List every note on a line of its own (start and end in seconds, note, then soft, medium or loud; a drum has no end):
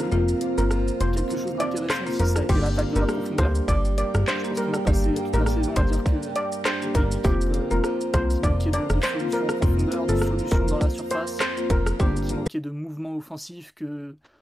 0.00 0.10 F2 medium
0.00 1.29 C3 medium
0.00 0.70 F3 medium
0.00 0.41 A#3 medium
0.00 1.59 C4 medium
0.00 2.45 C4 medium
0.00 2.45 F4 medium
0.00 2.45 A#4 medium
0.00 2.45 F5 medium
0.12 0.34 F1 loud
0.12 2.49 F2 medium
0.12 0.30 A#3 medium
0.12 0.30 C4 medium
0.12 0.30 F4 loud
0.12 shaker medium
0.28 shaker medium
0.41 1.00 A#3 medium
0.41 closed hi-hat medium
0.41 shaker medium
0.58 0.91 G1 medium
0.58 0.73 A#3 medium
0.58 0.73 C4 medium
0.58 0.73 F4 medium
0.58 0.66 A#4 medium
0.58 shaker medium
0.71 2.18 F3 medium
0.71 cross-stick medium
0.71 shaker medium
0.88 shaker medium
1.01 1.23 F1 medium
1.01 1.19 A#3 medium
1.01 1.19 C4 medium
1.01 1.19 F4 medium
1.01 1.11 C5 medium
1.01 closed hi-hat medium
1.01 shaker medium
1.17 shaker medium
1.30 2.56 C3 medium
1.30 shaker medium
1.47 shaker medium
1.60 2.50 C4 medium
1.60 1.70 D5 medium
1.60 closed hi-hat medium
1.60 shaker medium
1.77 shaker medium
1.90 2.79 A#3 medium
1.90 2.00 C5 medium
1.90 cross-stick loud
1.90 clap loud
1.90 shaker medium
2.06 2.21 A#3 medium
2.06 2.22 C4 medium
2.06 2.22 F4 medium
2.06 shaker medium
2.19 2.42 F1 medium
2.19 2.56 F3 medium
2.19 2.30 A#4 medium
2.19 closed hi-hat medium
2.19 shaker medium
2.36 cross-stick medium
2.36 shaker medium
2.49 2.85 G1 loud
2.49 4.86 G2 medium
2.49 2.67 A#3 medium
2.49 7.21 D4 medium
2.49 2.67 D4 medium
2.49 4.26 D4 medium
2.49 7.21 G4 medium
2.49 2.60 G4 medium
2.49 2.68 G4 loud
2.49 12.48 A#4 medium
2.49 7.21 G5 medium
2.49 kick loud
2.49 crash loud
2.49 shaker medium
2.66 shaker medium
2.79 3.38 A#3 medium
2.79 closed hi-hat medium
2.79 shaker soft
2.95 3.06 G1 medium
2.95 3.10 A#3 medium
2.95 3.11 D4 medium
2.95 3.11 G4 medium
2.95 3.04 A#4 medium
2.95 shaker medium
3.09 3.67 G3 medium
3.09 cross-stick medium
3.09 shaker medium
3.26 shaker medium
3.38 3.61 D2 loud
3.38 3.56 A#3 medium
3.38 3.97 A#3 medium
3.38 3.57 D4 medium
3.38 3.57 G4 medium
3.38 3.49 C5 medium
3.38 kick loud
3.38 cross-stick loud
3.38 closed hi-hat medium
3.38 shaker medium
3.55 shaker medium
3.68 4.04 G1 loud
3.68 4.56 G3 medium
3.68 3.78 D5 medium
3.68 kick medium
3.68 shaker medium
3.85 shaker medium
3.98 5.16 A#3 medium
3.98 4.08 D5 medium
3.98 closed hi-hat medium
3.98 shaker medium
4.14 4.24 G1 loud
4.14 cross-stick loud
4.14 shaker medium
4.27 4.86 D4 medium
4.27 4.38 C5 medium
4.27 clap loud
4.27 shaker medium
4.44 4.59 A#3 medium
4.44 4.59 D4 medium
4.44 4.59 G4 medium
4.44 shaker medium
4.57 5.45 G3 medium
4.57 4.68 A#4 medium
4.57 closed hi-hat medium
4.57 shaker medium
4.74 cross-stick medium
4.74 shaker medium
4.87 5.10 G1 loud
4.87 7.24 G2 medium
4.87 5.05 A#3 medium
4.87 5.05 D4 medium
4.87 6.64 D4 medium
4.87 5.05 G4 loud
4.87 kick loud
4.87 shaker medium
5.04 shaker medium
5.16 5.75 A#3 medium
5.16 closed hi-hat medium
5.16 shaker medium
5.33 5.66 A1 medium
5.33 5.48 A#3 medium
5.33 5.48 D4 medium
5.33 5.48 G4 medium
5.33 5.42 A#4 medium
5.33 shaker medium
5.46 6.04 G3 medium
5.46 cross-stick medium
5.46 shaker medium
5.63 shaker medium
5.76 5.99 G1 loud
5.76 6.35 A#3 medium
5.76 5.94 A#3 medium
5.76 5.94 D4 medium
5.76 5.94 G4 medium
5.76 5.87 C5 medium
5.76 kick loud
5.76 closed hi-hat medium
5.76 shaker medium
5.93 shaker medium
6.06 6.94 G3 medium
6.06 kick medium
6.06 shaker medium
6.23 shaker medium
6.35 7.54 A#3 medium
6.35 6.46 D5 medium
6.35 closed hi-hat medium
6.35 shaker medium
6.52 shaker medium
6.65 7.25 D4 medium
6.65 6.75 C5 medium
6.65 cross-stick loud
6.65 clap loud
6.65 shaker medium
6.82 6.97 A#3 medium
6.82 6.97 D4 medium
6.82 6.97 G4 medium
6.82 shaker medium
6.95 7.18 G1 medium
6.95 7.31 G3 medium
6.95 7.05 A#4 medium
6.95 kick loud
6.95 closed hi-hat medium
6.95 shaker medium
7.11 shaker medium
7.24 7.60 F1 loud
7.24 9.61 F2 medium
7.24 7.43 A#3 medium
7.24 7.43 C4 medium
7.24 9.02 C4 medium
7.24 11.96 F4 medium
7.24 7.43 F4 loud
7.24 7.35 G4 medium
7.24 11.96 C5 medium
7.24 11.96 A#5 loud
7.24 kick loud
7.24 shaker medium
7.41 shaker medium
7.54 8.13 A#3 medium
7.54 closed hi-hat medium
7.54 shaker medium
7.71 7.81 F1 medium
7.71 7.86 A#3 medium
7.71 7.86 C4 medium
7.71 7.86 F4 medium
7.71 7.79 A#4 medium
7.71 shaker medium
7.84 8.42 F3 medium
7.84 cross-stick medium
7.84 shaker medium
8.01 shaker medium
8.14 8.37 C2 loud
8.14 8.32 A#3 medium
8.14 8.73 A#3 medium
8.14 8.32 C4 medium
8.14 8.32 F4 medium
8.14 8.24 C5 medium
8.14 kick loud
8.14 cross-stick loud
8.14 closed hi-hat medium
8.14 shaker medium
8.30 shaker medium
8.43 8.79 F1 loud
8.43 9.31 F3 medium
8.43 8.54 D5 medium
8.43 kick loud
8.43 shaker medium
8.60 shaker medium
8.73 9.91 A#3 medium
8.73 8.84 D5 medium
8.73 closed hi-hat medium
8.73 shaker medium
8.90 9.00 F1 medium
8.90 cross-stick loud
8.90 shaker medium
9.03 9.62 C4 medium
9.03 9.13 C5 medium
9.03 clap loud
9.03 shaker medium
9.19 9.34 A#3 medium
9.19 9.34 C4 medium
9.19 9.35 F4 medium
9.19 shaker medium
9.32 10.20 F3 medium
9.32 9.43 A#4 medium
9.32 closed hi-hat medium
9.32 shaker medium
9.49 cross-stick loud
9.49 shaker medium
9.62 9.85 F1 loud
9.62 11.99 F2 medium
9.62 9.80 A#3 loud
9.62 9.80 C4 medium
9.62 11.39 C4 medium
9.62 9.80 F4 loud
9.62 kick loud
9.62 shaker medium
9.79 shaker medium
9.92 10.51 A#3 medium
9.92 closed hi-hat medium
9.92 shaker soft
10.08 10.41 G1 medium
10.08 10.23 A#3 medium
10.08 10.23 C4 medium
10.08 10.24 F4 medium
10.08 10.17 A4 medium
10.08 shaker medium
10.22 10.80 F3 medium
10.22 cross-stick medium
10.22 shaker medium
10.39 shaker medium
10.51 10.74 F1 medium
10.51 10.69 A#3 medium
10.51 11.10 A#3 medium
10.51 10.70 C4 medium
10.51 10.70 F4 medium
10.51 10.62 A#4 medium
10.51 kick loud
10.51 closed hi-hat medium
10.51 shaker medium
10.68 shaker medium
10.81 11.69 F3 medium
10.81 kick medium
10.81 shaker medium
10.98 shaker medium
11.11 12.29 A#3 medium
11.11 11.21 C5 medium
11.11 closed hi-hat medium
11.11 shaker medium
11.27 shaker medium
11.40 12.00 C4 medium
11.40 11.51 C5 medium
11.40 cross-stick loud
11.40 clap loud
11.40 shaker medium
11.57 11.72 A#3 medium
11.57 11.72 C4 medium
11.57 11.72 F4 medium
11.57 shaker medium
11.70 11.93 F1 medium
11.70 12.06 F3 medium
11.70 11.81 A#4 medium
11.70 kick loud
11.70 closed hi-hat medium
11.70 shaker medium
11.86 cross-stick loud
11.86 shaker medium
11.99 12.35 G1 loud
11.99 12.48 G2 medium
11.99 12.18 A#3 medium
11.99 12.18 D4 medium
11.99 12.48 D4 medium
11.99 12.48 G4 medium
11.99 12.18 G4 loud
11.99 12.10 G4 medium
11.99 12.48 D5 medium
11.99 12.48 A#5 medium
11.99 kick loud
11.99 shaker medium
12.16 shaker medium
12.29 12.48 A#3 medium
12.29 closed hi-hat medium
12.29 shaker medium